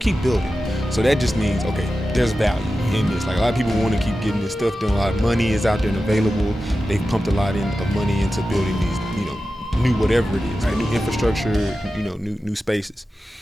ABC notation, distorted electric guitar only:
X:1
M:4/4
L:1/8
Q:1/4=99
K:Cm
V:1 name="Distorted electric guitar" clef=bass
[C,,G,,C,] [F,,C,F,] [C,,G,,C,]4- [C,,G,,C,] [E,,B,,E,] | [C,,G,,C,]3 [B,,F,B,] [C,,G,,C,] [B,,F,B,] z2 | [C,,G,,C,] [F,,C,F,] [C,,G,,C,] [D,,=A,,D,]2 [E,,B,,E,] [C,,G,,C,] [B,,F,B,] | [C,,G,,C,]3 [B,,F,B,] [C,,G,,C,] [B,,F,B,] z2 |
[C,,G,,C,] [F,,C,F,] [C,,G,,C,] [D,,=A,,D,]2 [E,,B,,E,] z2 |]